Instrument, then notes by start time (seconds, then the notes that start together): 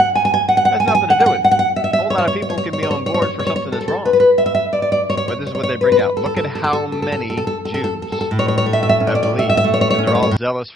nylon-string guitar
0.15 G#5
0.25 G#5
0.34 G#5
0.49 F#5
0.57 F#5
0.65 F#5
0.80 G#5
0.88 G#5
0.95 G#5
1.10 F#5
1.20 F#5
1.26 F#5
1.45 F#5
1.51 F#5
1.59 F#5
1.76 E5
1.84 E5
1.93 E5
2.10 C#5
2.18 C#5
2.28 C#5
2.42 C#5
2.50 C#5
2.58 C#5
2.73 C#5
2.83 C#5
2.91 C#5
3.06 C#5
3.14 C#5
3.22 C#5
3.39 C#5
3.47 C#5
3.56 C#5
3.72 A4
3.81 A4
3.88 A4
4.05 B4
4.13 B4
4.20 B4
4.38 E5
4.46 E5
4.55 E5
4.73 D5
4.82 D5
4.92 D5
5.10 C#5
5.17 C#5
5.28 C#5
5.47 C#5
5.55 C#5
5.63 C#5
5.81 B4
5.92 B4
5.99 B4
6.17 A4
6.26 A4
6.36 A4
6.55 A4
6.64 A4
6.73 A4
6.92 A4
7.02 A4
7.12 A4
7.30 A4
7.37 A4
7.47 A4
7.65 A4
7.74 A4
7.84 A4
8.02 A4
8.12 A4
8.21 A4
8.31 A2
8.39 C#5
8.48 C#5
8.58 C#5
8.66 A3
8.73 E5
8.83 E5
8.89 E5
9.00 C#4
9.07 D5
9.15 D5
9.23 D5
9.39 E5
9.50 E5
9.57 E5
9.64 A3
9.74 C#5
9.81 C#5
9.91 C#5
9.99 C#4
10.07 C#5
10.15 C#5
10.23 C#5
10.31 A2